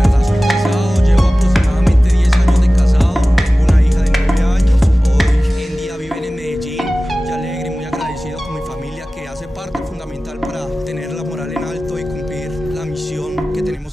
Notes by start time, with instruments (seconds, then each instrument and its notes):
Already playing: ambient pad F#3 B3 G#4 D#5
0.04 sub bass G#1, kick, closed hi-hat
0.27 sub bass G#2, open hi-hat
0.42 synth pluck G#5, closed hi-hat
0.49 synth pluck G#5, finger snap, closed hi-hat
0.65 cross-stick, closed hi-hat
0.73 open hi-hat
0.96 sub bass G#1, closed hi-hat
1.17 synth pluck C#6, kick, open hi-hat
1.41 closed hi-hat
1.56 finger snap, kick
1.64 open hi-hat
1.86 sub bass A#1, kick, closed hi-hat
2.03 ambient pad C#4 A#4
2.10 open hi-hat
2.25 closed hi-hat
2.33 finger snap, closed hi-hat
2.48 cross-stick, closed hi-hat
2.56 open hi-hat
2.78 closed hi-hat
3.01 kick, open hi-hat
3.16 cross-stick
3.23 closed hi-hat
3.38 finger snap, kick
3.46 sub bass A#1, open hi-hat
3.69 sub bass A#1, kick, closed hi-hat
3.91 sub bass F1, open hi-hat
4.06 closed hi-hat
4.14 finger snap, closed hi-hat
4.29 cross-stick, closed hi-hat
4.37 open hi-hat
4.59 sub bass A#1, closed hi-hat
4.82 kick, open hi-hat
5.05 closed hi-hat
5.20 sub bass A#1, finger snap, kick
5.28 cross-stick, open hi-hat
5.50 ambient pad D#3, crash
5.73 ambient pad B3
6.11 cross-stick
6.50 ambient pad C#5
6.79 synth pluck F#5, cross-stick
6.87 synth pluck F#5
7.10 synth pluck G#5
7.93 cross-stick
8.01 synth pluck A#5
8.39 synth pluck C#6
9.33 ambient pad A#3
9.38 ambient pad F#4
9.75 cross-stick
10.43 cross-stick
11.56 cross-stick
12.96 ambient pad G#3
13.18 ambient pad B4
13.38 cross-stick